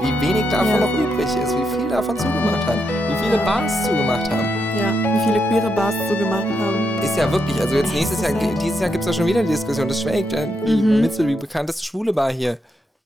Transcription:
<<
  \new Staff \with { instrumentName = "Violin" } { \time 3/4 \key a \major \tempo 4 = 83 fis''4. b'4 r8 | d''4 e''4 fis''4 | e''4 gis''4 a''4 | cis''4 d''4 b'4 |
b'4 a'4. r8 | }
  \new Staff \with { instrumentName = "Grand piano" } { \time 3/4 \key a \major \tuplet 3/2 { d,8 fis8 fis'8 b'8 fis'8 fis''8 fis'8 b'8 fis'8 } | \tuplet 3/2 { e,8 gis8 e'8 b'8 gis'8 e''8 gis'8 b'8 e'8 } | \tuplet 3/2 { a,8 a8 e'8 cis''8 a'8 e''8 a'8 cis''8 e'8 } | \tuplet 3/2 { a,8 a8 <g' e''>8 d,8 a8 <fis' d''>8 e,8 gis8 <e' d''>8 } |
\tuplet 3/2 { a,8 a8 e'8 cis''8 a'8 e''8 a'8 cis''8 e'8 } | }
  \new Staff \with { instrumentName = "Cello" } { \clef bass \time 3/4 \key a \major b2. | gis4 gis2 | a2 a4 | g4 fis4 gis4 |
a4 a4.~ a16 r16 | }
>>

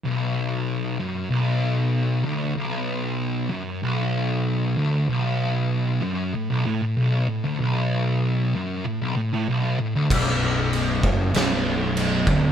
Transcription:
<<
  \new Staff \with { instrumentName = "Distorted electric guitar" } { \clef bass \time 4/4 \key b \minor \tempo 4 = 95 b,,4. fis,8 b,,4. d,8 | b,,4. fis,8 b,,4. d,8 | b,,4. fis,8 a,16 b,,16 a,16 a,16 b,,8 a,16 d,16 | b,,4. fis,8 a,16 b,,16 a,16 a,16 b,,8 a,16 d,16 |
b,,4. fis,8 b,,4. d,8 | }
  \new Staff \with { instrumentName = "Picked electric bass" } { \clef bass \time 4/4 \key b \minor r1 | r1 | r1 | r1 |
b,,,4. fis,,8 b,,,4. d,,8 | }
  \new DrumStaff \with { instrumentName = "Drums" } \drummode { \time 4/4 r4 r4 r4 r4 | r4 r4 r4 r4 | r4 r4 r4 r4 | r4 r4 r4 r4 |
<cymc bd>4 cymc8 bd8 <cymc sn>4 cymc8 bd8 | }
>>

